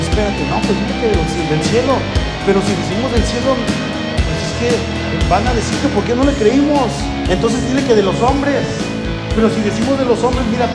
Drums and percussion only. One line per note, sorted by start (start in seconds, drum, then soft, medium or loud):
0.12 kick loud
0.12 crash loud
0.37 crash medium
0.62 snare loud
0.62 crash medium
0.88 crash medium
1.14 kick loud
1.14 crash medium
1.27 snare soft
1.38 crash medium
1.64 snare loud
1.64 crash medium
1.90 crash medium
2.15 kick loud
2.15 crash medium
2.41 crash medium
2.66 snare loud
2.66 crash medium
2.91 crash medium
3.17 kick loud
3.17 crash medium
3.31 snare soft
3.42 crash medium
3.67 snare loud
3.67 crash medium
3.93 crash medium
4.17 kick loud
4.17 crash loud
4.44 crash medium
4.69 snare loud
4.69 crash loud
4.95 crash medium
5.21 kick loud
5.21 crash medium
5.36 snare soft
5.47 kick medium
5.47 crash medium
5.72 snare loud
5.72 crash medium
5.97 crash medium
6.22 kick loud
6.22 crash loud
6.50 snare soft
6.74 snare loud
6.74 open hi-hat soft
7.00 kick medium
7.25 kick loud
7.25 open hi-hat medium
7.77 snare loud
7.77 open hi-hat medium
8.28 kick loud
8.28 open hi-hat medium
8.55 snare soft
8.79 snare loud
8.79 open hi-hat medium
9.05 kick medium
9.30 kick loud
9.30 open hi-hat medium
9.81 snare loud
9.81 open hi-hat medium
10.33 kick loud
10.33 open hi-hat medium
10.60 snare soft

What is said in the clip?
espérate, no, pues dile que de del cielo. Pero si decimos del cielo, pues es que eh, van a decir que por qué no le creímos. Entonces dile que de los hombres. Pero si decimos de los hombres, mira,